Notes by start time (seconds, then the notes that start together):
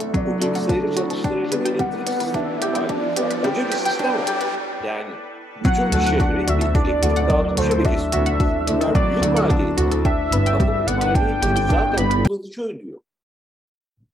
Already playing: F#3 A3 D4 E4 F#4 A4 D5 E5 F#5, riser
0.00 A4, closed hi-hat
0.14 F#3 F#4 D5, kick, closed hi-hat
0.41 D2 A3 F#4, closed hi-hat
0.55 F#5, closed hi-hat
0.69 D4 F#4 A4, kick, closed hi-hat
0.97 D2 F#4, closed hi-hat
1.10 A4, closed hi-hat
1.24 B3 D4 G4, kick, closed hi-hat
1.38 E4
1.51 G1 B3 B5, closed hi-hat
1.65 G5, closed hi-hat
1.79 G3 G4 F#5, kick, closed hi-hat
2.06 G1 B3 D5, closed hi-hat
2.20 B4, closed hi-hat
2.34 D4 G4 E5, kick, closed hi-hat
2.62 G1 G4, closed hi-hat
2.75 G5, closed hi-hat
2.89 D4 G4 D5, kick, closed hi-hat
3.16 G1 B3 G4, closed hi-hat
3.31 B4, closed hi-hat
3.44 G3 G4 G5, kick, closed hi-hat
3.72 G1 B3 B5, closed hi-hat
3.85 G5, closed hi-hat
3.99 D4 G4, kick, closed hi-hat
4.27 G1 G4 D5, closed hi-hat
4.41 B4, closed hi-hat
5.65 F#3 F#4 F#5, kick, closed hi-hat
5.88 D2 A4, closed hi-hat
5.93 A3 A5
6.06 F#5, closed hi-hat
6.10 D5
6.20 D4 F#4, kick, closed hi-hat
6.47 D2 F#4 D5 E5, closed hi-hat
6.61 A4, closed hi-hat
6.75 D4 F#4 D5, kick, closed hi-hat
6.96 A5
7.02 D2 A3 F#4, closed hi-hat
7.16 F#5, closed hi-hat
7.30 F#3 F#4, kick, closed hi-hat
7.57 D2 A3 F#4 C5, closed hi-hat
7.71 A4, closed hi-hat
7.85 D4 F#4 E5, kick, closed hi-hat
8.12 D2 F#4 A5, closed hi-hat
8.26 F#5, closed hi-hat
8.40 D4 F#4, kick, closed hi-hat
8.67 D2 A3 D5, closed hi-hat
8.81 A4, closed hi-hat
8.95 F#3 F#4 D5, kick, closed hi-hat
9.22 D2 A3 F#4, closed hi-hat
9.36 F#5, closed hi-hat
9.49 D4 F#4, kick, closed hi-hat
9.77 D2 F#4, closed hi-hat
9.92 A4, closed hi-hat
10.04 B3 D4 G4 E5, kick, closed hi-hat
10.32 G1 B3 B5, closed hi-hat
10.46 G5, closed hi-hat
10.60 G3 G4, kick, closed hi-hat
10.87 G1 B3 D5 F#5, closed hi-hat
11.01 B4, closed hi-hat
11.14 D4 G4 G5, kick, closed hi-hat
11.42 G1 G4, closed hi-hat
11.56 G5, closed hi-hat
11.69 D4 G4, kick, closed hi-hat
11.97 G1 B3 G4 B5, closed hi-hat
12.10 B4, closed hi-hat